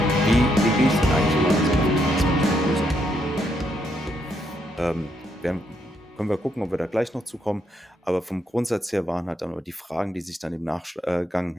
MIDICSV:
0, 0, Header, 1, 7, 480
1, 0, Start_track
1, 0, Tempo, 467654
1, 1054, Time_signature, 4, 2, 24, 8
1, 9928, End_track
2, 0, Start_track
2, 0, Title_t, "Ambient pad"
2, 0, Program_c, 0, 92
2, 0, Note_on_c, 0, 71, 87
2, 0, Note_on_c, 0, 75, 84
2, 0, Note_on_c, 0, 80, 80
2, 0, Note_on_c, 0, 85, 96
2, 1008, Note_off_c, 0, 71, 0
2, 1008, Note_off_c, 0, 75, 0
2, 1012, Note_off_c, 0, 80, 0
2, 1033, Note_off_c, 0, 85, 0
2, 1040, Note_on_c, 0, 73, 90
2, 1045, Note_on_c, 0, 87, 99
2, 1046, Note_on_c, 0, 78, 80
2, 1048, Note_on_c, 0, 82, 82
2, 4854, Note_off_c, 0, 87, 0
2, 4855, Note_off_c, 0, 82, 0
2, 4870, Note_on_c, 0, 87, 94
2, 4883, Note_on_c, 0, 83, 79
2, 6772, Note_off_c, 0, 78, 0
2, 6785, Note_off_c, 0, 87, 0
2, 6791, Note_off_c, 0, 83, 0
2, 6816, Note_on_c, 0, 76, 79
2, 6816, Note_on_c, 0, 88, 97
2, 6819, Note_on_c, 0, 81, 74
2, 8689, Note_off_c, 0, 73, 0
2, 8716, Note_off_c, 0, 88, 0
2, 8717, Note_off_c, 0, 76, 0
2, 8718, Note_off_c, 0, 81, 0
2, 9928, End_track
3, 0, Start_track
3, 0, Title_t, "Soft synth lead"
3, 0, Program_c, 1, 80
3, 1049, Note_on_c, 1, 70, 118
3, 1395, Note_on_c, 1, 66, 102
3, 1411, Note_off_c, 1, 70, 0
3, 1571, Note_on_c, 1, 68, 109
3, 1586, Note_off_c, 1, 66, 0
3, 1885, Note_on_c, 1, 66, 104
3, 1900, Note_off_c, 1, 68, 0
3, 2054, Note_on_c, 1, 70, 123
3, 2070, Note_off_c, 1, 66, 0
3, 2755, Note_off_c, 1, 70, 0
3, 2764, Note_on_c, 1, 70, 110
3, 3311, Note_on_c, 1, 69, 105
3, 3326, Note_off_c, 1, 70, 0
3, 3480, Note_on_c, 1, 70, 104
3, 3495, Note_off_c, 1, 69, 0
3, 4669, Note_off_c, 1, 70, 0
3, 4898, Note_on_c, 1, 71, 123
3, 5212, Note_on_c, 1, 66, 104
3, 5227, Note_off_c, 1, 71, 0
3, 5370, Note_on_c, 1, 68, 104
3, 5385, Note_off_c, 1, 66, 0
3, 5637, Note_on_c, 1, 66, 106
3, 5652, Note_off_c, 1, 68, 0
3, 8267, Note_off_c, 1, 66, 0
3, 9928, End_track
4, 0, Start_track
4, 0, Title_t, "Clean electric guitar"
4, 0, Program_c, 2, 27
4, 0, Note_on_c, 2, 44, 72
4, 0, Note_on_c, 2, 51, 76
4, 0, Note_on_c, 2, 56, 71
4, 0, Note_on_c, 2, 59, 85
4, 0, Note_on_c, 2, 63, 87
4, 0, Note_on_c, 2, 68, 75
4, 1033, Note_off_c, 2, 51, 0
4, 1045, Note_on_c, 2, 51, 78
4, 1050, Note_off_c, 2, 44, 0
4, 1050, Note_off_c, 2, 56, 0
4, 1051, Note_off_c, 2, 59, 0
4, 1054, Note_on_c, 2, 54, 75
4, 1055, Note_on_c, 2, 61, 78
4, 1064, Note_off_c, 2, 63, 0
4, 1067, Note_off_c, 2, 68, 0
4, 1068, Note_on_c, 2, 63, 83
4, 1074, Note_on_c, 2, 70, 77
4, 4877, Note_off_c, 2, 54, 0
4, 4880, Note_off_c, 2, 63, 0
4, 4881, Note_on_c, 2, 59, 73
4, 4888, Note_off_c, 2, 61, 0
4, 4892, Note_on_c, 2, 63, 77
4, 4893, Note_off_c, 2, 51, 0
4, 4906, Note_on_c, 2, 66, 80
4, 4907, Note_off_c, 2, 70, 0
4, 4914, Note_on_c, 2, 73, 86
4, 6810, Note_off_c, 2, 59, 0
4, 6815, Note_off_c, 2, 63, 0
4, 6816, Note_on_c, 2, 57, 79
4, 6822, Note_off_c, 2, 66, 0
4, 6826, Note_on_c, 2, 64, 80
4, 6834, Note_on_c, 2, 69, 86
4, 6843, Note_off_c, 2, 73, 0
4, 6847, Note_on_c, 2, 73, 86
4, 8736, Note_off_c, 2, 57, 0
4, 8741, Note_off_c, 2, 64, 0
4, 8745, Note_off_c, 2, 69, 0
4, 8751, Note_off_c, 2, 73, 0
4, 9928, End_track
5, 0, Start_track
5, 0, Title_t, "Overdriven electric guitar"
5, 0, Program_c, 3, 29
5, 0, Note_on_c, 3, 63, 92
5, 0, Note_on_c, 3, 68, 95
5, 83, Note_on_c, 3, 44, 103
5, 94, Note_on_c, 3, 51, 101
5, 98, Note_on_c, 3, 59, 108
5, 99, Note_on_c, 3, 56, 99
5, 104, Note_off_c, 3, 68, 0
5, 107, Note_off_c, 3, 63, 0
5, 111, Note_on_c, 3, 63, 110
5, 116, Note_on_c, 3, 68, 113
5, 295, Note_off_c, 3, 68, 0
5, 308, Note_on_c, 3, 68, 81
5, 315, Note_off_c, 3, 59, 0
5, 321, Note_off_c, 3, 63, 0
5, 326, Note_on_c, 3, 63, 76
5, 327, Note_on_c, 3, 59, 70
5, 329, Note_off_c, 3, 56, 0
5, 341, Note_on_c, 3, 56, 58
5, 551, Note_off_c, 3, 56, 0
5, 564, Note_off_c, 3, 59, 0
5, 564, Note_on_c, 3, 56, 78
5, 569, Note_off_c, 3, 44, 0
5, 574, Note_off_c, 3, 51, 0
5, 576, Note_on_c, 3, 59, 82
5, 578, Note_off_c, 3, 63, 0
5, 583, Note_on_c, 3, 63, 84
5, 585, Note_off_c, 3, 68, 0
5, 597, Note_on_c, 3, 68, 90
5, 1034, Note_off_c, 3, 56, 0
5, 1041, Note_off_c, 3, 59, 0
5, 1051, Note_off_c, 3, 68, 0
5, 1052, Note_on_c, 3, 51, 88
5, 1071, Note_off_c, 3, 63, 0
5, 1072, Note_on_c, 3, 58, 106
5, 1075, Note_on_c, 3, 63, 93
5, 1088, Note_on_c, 3, 66, 108
5, 1514, Note_off_c, 3, 51, 0
5, 1518, Note_on_c, 3, 51, 73
5, 1525, Note_off_c, 3, 58, 0
5, 1529, Note_on_c, 3, 58, 81
5, 1540, Note_off_c, 3, 63, 0
5, 1544, Note_on_c, 3, 63, 81
5, 1545, Note_off_c, 3, 66, 0
5, 1549, Note_on_c, 3, 66, 82
5, 1993, Note_off_c, 3, 51, 0
5, 2003, Note_off_c, 3, 58, 0
5, 2006, Note_on_c, 3, 51, 100
5, 2015, Note_on_c, 3, 58, 111
5, 2022, Note_off_c, 3, 63, 0
5, 2026, Note_on_c, 3, 63, 102
5, 2029, Note_off_c, 3, 66, 0
5, 2033, Note_on_c, 3, 66, 118
5, 2243, Note_off_c, 3, 66, 0
5, 2247, Note_on_c, 3, 66, 79
5, 2261, Note_off_c, 3, 63, 0
5, 2265, Note_on_c, 3, 63, 78
5, 2271, Note_off_c, 3, 58, 0
5, 2284, Note_on_c, 3, 58, 60
5, 2470, Note_off_c, 3, 51, 0
5, 2479, Note_off_c, 3, 58, 0
5, 2483, Note_on_c, 3, 51, 78
5, 2491, Note_on_c, 3, 58, 92
5, 2500, Note_off_c, 3, 63, 0
5, 2504, Note_on_c, 3, 63, 98
5, 2513, Note_off_c, 3, 66, 0
5, 2517, Note_on_c, 3, 66, 91
5, 2951, Note_off_c, 3, 51, 0
5, 2963, Note_on_c, 3, 51, 94
5, 2965, Note_off_c, 3, 58, 0
5, 2977, Note_off_c, 3, 63, 0
5, 2977, Note_on_c, 3, 58, 108
5, 2981, Note_on_c, 3, 63, 96
5, 2987, Note_off_c, 3, 66, 0
5, 2991, Note_on_c, 3, 66, 102
5, 3433, Note_off_c, 3, 51, 0
5, 3445, Note_on_c, 3, 51, 87
5, 3451, Note_off_c, 3, 58, 0
5, 3464, Note_on_c, 3, 58, 88
5, 3467, Note_off_c, 3, 63, 0
5, 3471, Note_on_c, 3, 63, 84
5, 3477, Note_off_c, 3, 66, 0
5, 3481, Note_on_c, 3, 66, 90
5, 3915, Note_off_c, 3, 51, 0
5, 3926, Note_off_c, 3, 58, 0
5, 3927, Note_on_c, 3, 51, 93
5, 3939, Note_on_c, 3, 58, 114
5, 3941, Note_off_c, 3, 63, 0
5, 3950, Note_off_c, 3, 66, 0
5, 3953, Note_on_c, 3, 63, 109
5, 3962, Note_on_c, 3, 66, 111
5, 4151, Note_off_c, 3, 66, 0
5, 4164, Note_on_c, 3, 66, 78
5, 4165, Note_off_c, 3, 63, 0
5, 4178, Note_on_c, 3, 63, 65
5, 4180, Note_off_c, 3, 58, 0
5, 4192, Note_on_c, 3, 58, 61
5, 4389, Note_off_c, 3, 51, 0
5, 4397, Note_off_c, 3, 58, 0
5, 4402, Note_on_c, 3, 51, 90
5, 4409, Note_on_c, 3, 58, 91
5, 4410, Note_off_c, 3, 63, 0
5, 4423, Note_off_c, 3, 66, 0
5, 4423, Note_on_c, 3, 63, 85
5, 4435, Note_on_c, 3, 66, 91
5, 4875, Note_off_c, 3, 51, 0
5, 4879, Note_off_c, 3, 58, 0
5, 4886, Note_off_c, 3, 63, 0
5, 4892, Note_off_c, 3, 66, 0
5, 4893, Note_on_c, 3, 47, 100
5, 4907, Note_on_c, 3, 54, 107
5, 4910, Note_on_c, 3, 59, 109
5, 4919, Note_on_c, 3, 63, 103
5, 4929, Note_on_c, 3, 66, 109
5, 5347, Note_off_c, 3, 54, 0
5, 5360, Note_on_c, 3, 54, 88
5, 5362, Note_off_c, 3, 59, 0
5, 5370, Note_off_c, 3, 63, 0
5, 5374, Note_on_c, 3, 59, 78
5, 5375, Note_off_c, 3, 66, 0
5, 5383, Note_on_c, 3, 63, 87
5, 5387, Note_on_c, 3, 66, 100
5, 5615, Note_off_c, 3, 47, 0
5, 5844, Note_off_c, 3, 54, 0
5, 5847, Note_off_c, 3, 59, 0
5, 5847, Note_on_c, 3, 47, 105
5, 5856, Note_on_c, 3, 54, 108
5, 5859, Note_on_c, 3, 59, 103
5, 5861, Note_off_c, 3, 63, 0
5, 5868, Note_off_c, 3, 66, 0
5, 5873, Note_on_c, 3, 63, 104
5, 5880, Note_on_c, 3, 66, 118
5, 6072, Note_off_c, 3, 66, 0
5, 6084, Note_on_c, 3, 66, 76
5, 6093, Note_off_c, 3, 63, 0
5, 6105, Note_on_c, 3, 63, 71
5, 6106, Note_off_c, 3, 59, 0
5, 6119, Note_on_c, 3, 59, 59
5, 6319, Note_off_c, 3, 54, 0
5, 6322, Note_off_c, 3, 59, 0
5, 6331, Note_on_c, 3, 54, 83
5, 6332, Note_off_c, 3, 47, 0
5, 6334, Note_on_c, 3, 59, 86
5, 6340, Note_off_c, 3, 63, 0
5, 6348, Note_off_c, 3, 66, 0
5, 6353, Note_on_c, 3, 63, 88
5, 6361, Note_on_c, 3, 66, 89
5, 6800, Note_off_c, 3, 54, 0
5, 6801, Note_off_c, 3, 59, 0
5, 6811, Note_off_c, 3, 63, 0
5, 6815, Note_off_c, 3, 66, 0
5, 6818, Note_on_c, 3, 45, 98
5, 6822, Note_on_c, 3, 52, 102
5, 6841, Note_on_c, 3, 57, 99
5, 6842, Note_on_c, 3, 61, 100
5, 6848, Note_on_c, 3, 69, 120
5, 7280, Note_off_c, 3, 52, 0
5, 7293, Note_off_c, 3, 57, 0
5, 7293, Note_on_c, 3, 52, 88
5, 7305, Note_on_c, 3, 57, 82
5, 7312, Note_off_c, 3, 61, 0
5, 7315, Note_off_c, 3, 69, 0
5, 7324, Note_on_c, 3, 61, 88
5, 7327, Note_on_c, 3, 69, 96
5, 7538, Note_off_c, 3, 45, 0
5, 7761, Note_on_c, 3, 45, 99
5, 7764, Note_off_c, 3, 52, 0
5, 7772, Note_off_c, 3, 57, 0
5, 7776, Note_on_c, 3, 52, 106
5, 7779, Note_off_c, 3, 61, 0
5, 7785, Note_on_c, 3, 57, 108
5, 7790, Note_off_c, 3, 69, 0
5, 7792, Note_on_c, 3, 61, 101
5, 7803, Note_on_c, 3, 69, 115
5, 8010, Note_off_c, 3, 69, 0
5, 8022, Note_on_c, 3, 69, 74
5, 8026, Note_off_c, 3, 61, 0
5, 8038, Note_on_c, 3, 61, 66
5, 8044, Note_off_c, 3, 57, 0
5, 8056, Note_on_c, 3, 57, 58
5, 8246, Note_off_c, 3, 52, 0
5, 8249, Note_off_c, 3, 45, 0
5, 8258, Note_on_c, 3, 52, 83
5, 8261, Note_off_c, 3, 57, 0
5, 8273, Note_on_c, 3, 57, 87
5, 8276, Note_off_c, 3, 61, 0
5, 8282, Note_off_c, 3, 69, 0
5, 8288, Note_on_c, 3, 61, 86
5, 8294, Note_on_c, 3, 69, 90
5, 8723, Note_off_c, 3, 52, 0
5, 8730, Note_off_c, 3, 57, 0
5, 8738, Note_off_c, 3, 61, 0
5, 8741, Note_off_c, 3, 69, 0
5, 9928, End_track
6, 0, Start_track
6, 0, Title_t, "Fingered electric bass"
6, 0, Program_c, 4, 33
6, 86, Note_on_c, 4, 32, 98
6, 485, Note_off_c, 4, 32, 0
6, 566, Note_on_c, 4, 32, 94
6, 767, Note_off_c, 4, 32, 0
6, 791, Note_on_c, 4, 32, 93
6, 998, Note_off_c, 4, 32, 0
6, 1053, Note_on_c, 4, 39, 98
6, 1251, Note_off_c, 4, 39, 0
6, 1273, Note_on_c, 4, 39, 90
6, 1479, Note_off_c, 4, 39, 0
6, 1523, Note_on_c, 4, 39, 97
6, 1725, Note_off_c, 4, 39, 0
6, 1779, Note_on_c, 4, 39, 91
6, 1975, Note_off_c, 4, 39, 0
6, 1988, Note_on_c, 4, 39, 92
6, 2197, Note_off_c, 4, 39, 0
6, 2253, Note_on_c, 4, 39, 87
6, 2451, Note_off_c, 4, 39, 0
6, 2466, Note_on_c, 4, 39, 97
6, 2676, Note_off_c, 4, 39, 0
6, 2715, Note_on_c, 4, 39, 94
6, 2921, Note_off_c, 4, 39, 0
6, 2975, Note_on_c, 4, 37, 98
6, 3173, Note_off_c, 4, 37, 0
6, 3190, Note_on_c, 4, 39, 93
6, 3398, Note_off_c, 4, 39, 0
6, 3437, Note_on_c, 4, 39, 103
6, 3840, Note_off_c, 4, 39, 0
6, 3922, Note_on_c, 4, 39, 96
6, 4323, Note_off_c, 4, 39, 0
6, 4396, Note_on_c, 4, 39, 95
6, 4602, Note_off_c, 4, 39, 0
6, 4641, Note_on_c, 4, 39, 95
6, 4845, Note_off_c, 4, 39, 0
6, 4903, Note_on_c, 4, 35, 106
6, 5098, Note_off_c, 4, 35, 0
6, 5113, Note_on_c, 4, 35, 90
6, 5320, Note_off_c, 4, 35, 0
6, 5364, Note_on_c, 4, 35, 100
6, 5567, Note_off_c, 4, 35, 0
6, 5617, Note_on_c, 4, 35, 98
6, 5815, Note_off_c, 4, 35, 0
6, 5834, Note_on_c, 4, 35, 92
6, 6041, Note_off_c, 4, 35, 0
6, 6102, Note_on_c, 4, 35, 82
6, 6298, Note_off_c, 4, 35, 0
6, 6327, Note_on_c, 4, 35, 90
6, 6529, Note_off_c, 4, 35, 0
6, 6569, Note_on_c, 4, 35, 92
6, 6770, Note_off_c, 4, 35, 0
6, 6823, Note_on_c, 4, 33, 96
6, 7018, Note_off_c, 4, 33, 0
6, 7053, Note_on_c, 4, 33, 95
6, 7252, Note_off_c, 4, 33, 0
6, 7292, Note_on_c, 4, 33, 96
6, 7689, Note_off_c, 4, 33, 0
6, 7777, Note_on_c, 4, 33, 88
6, 8172, Note_off_c, 4, 33, 0
6, 8248, Note_on_c, 4, 33, 98
6, 8449, Note_off_c, 4, 33, 0
6, 8477, Note_on_c, 4, 33, 97
6, 8683, Note_off_c, 4, 33, 0
6, 9928, End_track
7, 0, Start_track
7, 0, Title_t, "Drums"
7, 97, Note_on_c, 9, 49, 67
7, 200, Note_off_c, 9, 49, 0
7, 338, Note_on_c, 9, 36, 93
7, 441, Note_off_c, 9, 36, 0
7, 583, Note_on_c, 9, 49, 75
7, 586, Note_on_c, 9, 38, 127
7, 685, Note_off_c, 9, 49, 0
7, 688, Note_off_c, 9, 38, 0
7, 1058, Note_on_c, 9, 36, 112
7, 1059, Note_on_c, 9, 49, 68
7, 1161, Note_off_c, 9, 36, 0
7, 1161, Note_off_c, 9, 49, 0
7, 1539, Note_on_c, 9, 49, 70
7, 1542, Note_on_c, 9, 38, 118
7, 1641, Note_off_c, 9, 49, 0
7, 1644, Note_off_c, 9, 38, 0
7, 1780, Note_on_c, 9, 36, 95
7, 1882, Note_off_c, 9, 36, 0
7, 2025, Note_on_c, 9, 49, 64
7, 2128, Note_off_c, 9, 49, 0
7, 2257, Note_on_c, 9, 36, 96
7, 2360, Note_off_c, 9, 36, 0
7, 2494, Note_on_c, 9, 49, 70
7, 2497, Note_on_c, 9, 38, 127
7, 2596, Note_off_c, 9, 49, 0
7, 2600, Note_off_c, 9, 38, 0
7, 2979, Note_on_c, 9, 36, 118
7, 2980, Note_on_c, 9, 49, 66
7, 3082, Note_off_c, 9, 36, 0
7, 3083, Note_off_c, 9, 49, 0
7, 3463, Note_on_c, 9, 49, 70
7, 3466, Note_on_c, 9, 38, 126
7, 3565, Note_off_c, 9, 49, 0
7, 3568, Note_off_c, 9, 38, 0
7, 3699, Note_on_c, 9, 36, 89
7, 3802, Note_off_c, 9, 36, 0
7, 3947, Note_on_c, 9, 49, 64
7, 4050, Note_off_c, 9, 49, 0
7, 4181, Note_on_c, 9, 36, 88
7, 4283, Note_off_c, 9, 36, 0
7, 4417, Note_on_c, 9, 49, 75
7, 4420, Note_on_c, 9, 38, 127
7, 4520, Note_off_c, 9, 49, 0
7, 4523, Note_off_c, 9, 38, 0
7, 4902, Note_on_c, 9, 36, 120
7, 4907, Note_on_c, 9, 49, 73
7, 5005, Note_off_c, 9, 36, 0
7, 5009, Note_off_c, 9, 49, 0
7, 5379, Note_on_c, 9, 49, 74
7, 5382, Note_on_c, 9, 38, 122
7, 5482, Note_off_c, 9, 49, 0
7, 5485, Note_off_c, 9, 38, 0
7, 5621, Note_on_c, 9, 36, 91
7, 5723, Note_off_c, 9, 36, 0
7, 5870, Note_on_c, 9, 49, 64
7, 5973, Note_off_c, 9, 49, 0
7, 6104, Note_on_c, 9, 36, 89
7, 6207, Note_off_c, 9, 36, 0
7, 6349, Note_on_c, 9, 49, 73
7, 6352, Note_on_c, 9, 38, 123
7, 6451, Note_off_c, 9, 49, 0
7, 6455, Note_off_c, 9, 38, 0
7, 6824, Note_on_c, 9, 49, 70
7, 6829, Note_on_c, 9, 36, 119
7, 6927, Note_off_c, 9, 49, 0
7, 6931, Note_off_c, 9, 36, 0
7, 7186, Note_on_c, 9, 38, 36
7, 7288, Note_off_c, 9, 38, 0
7, 7308, Note_on_c, 9, 49, 68
7, 7311, Note_on_c, 9, 38, 117
7, 7411, Note_off_c, 9, 49, 0
7, 7414, Note_off_c, 9, 38, 0
7, 7550, Note_on_c, 9, 36, 92
7, 7652, Note_off_c, 9, 36, 0
7, 7788, Note_on_c, 9, 49, 64
7, 7891, Note_off_c, 9, 49, 0
7, 8030, Note_on_c, 9, 36, 93
7, 8132, Note_off_c, 9, 36, 0
7, 8281, Note_on_c, 9, 38, 70
7, 8383, Note_off_c, 9, 38, 0
7, 8515, Note_on_c, 9, 38, 101
7, 8618, Note_off_c, 9, 38, 0
7, 8640, Note_on_c, 9, 38, 97
7, 8742, Note_off_c, 9, 38, 0
7, 9928, End_track
0, 0, End_of_file